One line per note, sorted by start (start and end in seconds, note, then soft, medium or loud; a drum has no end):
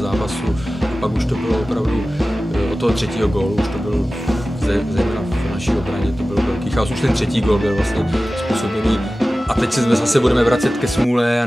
0.00 0.11 E2 medium
0.00 0.12 B2 medium
0.12 0.29 E2 medium
0.12 0.28 B2 medium
0.12 kick loud
0.12 snare loud
0.12 open hi-hat soft
0.30 0.46 E2 medium
0.30 0.46 B2 medium
0.30 0.47 E3 medium
0.47 0.63 E2 medium
0.47 0.63 B2 medium
0.47 kick loud
0.47 open hi-hat medium
0.66 0.80 E2 medium
0.66 0.81 B2 medium
0.81 0.97 E2 medium
0.81 0.98 B2 medium
0.81 0.98 E3 loud
0.81 kick loud
0.81 snare loud
0.81 open hi-hat medium
1.01 1.15 E2 medium
1.01 1.16 B2 medium
1.15 1.32 E2 medium
1.15 1.32 B2 medium
1.15 kick medium
1.15 open hi-hat medium
1.34 1.50 E2 medium
1.34 1.51 B2 medium
1.34 1.51 E3 medium
1.50 1.67 E2 medium
1.50 1.67 B2 medium
1.50 kick loud
1.50 snare loud
1.50 open hi-hat medium
1.69 1.84 E2 medium
1.69 1.84 B2 medium
1.85 2.02 G2 medium
1.85 2.02 D3 medium
1.85 kick loud
1.85 open hi-hat medium
1.89 2.03 G3 medium
2.03 2.18 G2 medium
2.03 2.19 D3 medium
2.19 2.37 A2 medium
2.19 2.37 E3 medium
2.19 2.38 A3 loud
2.19 kick loud
2.19 snare loud
2.19 open hi-hat medium
2.38 2.53 A2 medium
2.38 2.54 E3 medium
2.53 2.71 E2 medium
2.53 2.71 B2 medium
2.53 2.72 E3 loud
2.53 kick loud
2.53 open hi-hat soft
2.72 2.87 E2 medium
2.72 2.88 B2 medium
2.88 3.05 E2 medium
2.88 3.05 B2 medium
2.88 kick loud
2.88 snare loud
2.88 open hi-hat soft
3.07 3.23 E2 medium
3.07 3.23 B2 medium
3.07 3.24 E3 medium
3.22 3.39 E2 medium
3.22 3.40 B2 medium
3.22 kick loud
3.22 open hi-hat medium
3.40 3.56 E2 medium
3.40 3.57 B2 medium
3.57 3.75 E2 medium
3.57 3.75 B2 medium
3.57 3.76 E3 loud
3.57 kick loud
3.57 snare loud
3.57 open hi-hat medium
3.77 3.92 E2 medium
3.77 3.93 B2 medium
3.93 4.09 E2 medium
3.93 4.09 B2 medium
3.93 kick loud
3.93 open hi-hat medium
4.12 4.28 E2 medium
4.12 4.28 B2 medium
4.12 4.28 E3 medium
4.28 4.45 E2 medium
4.28 4.45 B2 medium
4.28 kick loud
4.28 snare loud
4.28 open hi-hat medium
4.46 4.62 E2 medium
4.46 4.61 B2 medium
4.62 4.79 D3 medium
4.62 4.79 A3 medium
4.62 4.80 D4 loud
4.62 kick loud
4.62 open hi-hat medium
4.80 4.96 D3 medium
4.80 4.96 A3 medium
4.97 5.15 A#2 medium
4.97 5.15 F3 medium
4.97 5.16 A#3 loud
4.97 kick loud
4.97 snare loud
4.97 open hi-hat medium
5.16 5.31 A#2 medium
5.16 5.32 F3 medium
5.32 5.50 E2 medium
5.32 5.50 B2 loud
5.32 5.50 E3 medium
5.32 kick loud
5.32 open hi-hat medium
5.52 5.67 E2 medium
5.52 5.67 B2 medium
5.67 5.84 E2 medium
5.67 5.85 B2 medium
5.67 kick loud
5.67 snare loud
5.67 open hi-hat medium
5.85 6.02 E2 medium
5.85 6.03 B2 loud
5.85 6.03 E3 loud
6.02 6.19 E2 medium
6.02 6.19 B2 medium
6.02 kick loud
6.02 open hi-hat soft
6.20 6.37 E2 medium
6.20 6.36 B2 medium
6.36 6.55 E2 medium
6.36 6.55 B2 loud
6.36 6.56 E3 loud
6.36 kick loud
6.36 snare loud
6.36 open hi-hat medium
6.56 6.72 E2 medium
6.56 6.72 B2 medium
6.73 6.89 E2 medium
6.73 6.89 B2 medium
6.73 kick loud
6.73 open hi-hat medium
6.91 7.08 E2 medium
6.91 7.08 B2 medium
6.91 7.09 E3 loud
7.07 7.26 E2 medium
7.07 7.26 B2 medium
7.07 kick loud
7.07 snare loud
7.07 open hi-hat medium
7.27 7.42 E2 medium
7.27 7.43 B2 medium
7.43 7.58 G2 medium
7.43 7.60 D3 medium
7.43 7.61 G3 medium
7.43 kick loud
7.43 open hi-hat medium
7.60 7.77 G2 medium
7.60 7.77 D3 medium
7.60 7.94 A5 loud
7.78 7.95 A2 medium
7.78 7.95 E3 loud
7.78 7.96 A3 loud
7.78 kick loud
7.78 snare medium
7.93 8.12 A2 medium
7.93 8.13 E3 medium
7.93 8.12 F#5 medium
7.93 floor tom medium
8.12 8.31 A2 medium
8.12 8.31 A3 loud
8.12 8.61 E5 medium
8.12 kick loud
8.12 snare loud
8.12 crash loud
8.32 8.49 C3 medium
8.32 8.50 C4 loud
8.49 8.67 G3 medium
8.49 8.67 G4 loud
8.49 snare loud
8.49 open hi-hat medium
8.62 8.97 E5 medium
8.67 8.84 A2 medium
8.67 8.85 A3 loud
8.84 9.02 G2 medium
8.84 9.02 G3 loud
8.84 kick loud
8.84 snare loud
8.84 open hi-hat medium
8.97 9.32 F#5 loud
9.02 9.17 A2 medium
9.20 9.37 C3 medium
9.20 9.38 C4 loud
9.20 snare loud
9.20 open hi-hat medium
9.32 9.67 E5 loud
9.38 muted overdriven electric guitar stroke medium
9.46 kick medium
9.56 kick medium
9.56 snare loud
9.56 open hi-hat medium
9.68 10.20 E5 medium
9.73 9.90 A3 medium
9.73 9.91 A4 medium
9.91 10.09 D3 medium
9.91 10.09 D4 loud
9.91 snare loud
9.91 open hi-hat medium
10.10 10.44 A2 medium
10.10 10.45 A3 loud
10.26 kick loud
10.26 snare loud
10.26 open hi-hat medium
10.41 10.79 A5 loud
10.46 10.80 D3 medium
10.46 10.80 D4 loud
10.62 snare loud
10.62 open hi-hat medium
10.76 10.95 F#5 medium
10.80 10.97 E3 medium
10.80 10.98 E4 medium
10.88 kick medium
10.95 11.04 D3 medium
10.95 11.04 D4 loud
10.95 11.04 E5 medium
10.95 kick medium
10.95 snare loud
10.95 crash medium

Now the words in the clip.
zápasu a pak už to bylo opravdu eh, od toho třetího gólu, už to byl zejména v naší obraně, to byl velký chaos. Už ten třetí gól byl vlastně způsobený a teď se zase budeme vracet ke smůle